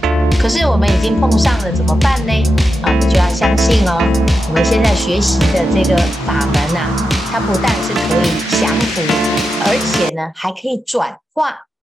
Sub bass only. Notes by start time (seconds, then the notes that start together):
0.03 D2
0.60 D2
1.16 D2
1.73 D2
2.30 D2
2.86 C2
3.43 C2
4.00 C2
4.56 C2
5.13 C2
5.69 C2
6.26 C2
6.83 C2
7.39 C2
7.96 D2
8.52 D2
9.09 D2
9.66 D2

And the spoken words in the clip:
可是我们已经碰上了，怎么办呢？啊，你就要相信哦，我们现在学习的这个法门呐，它不但是可以降伏，而且呢还可以转化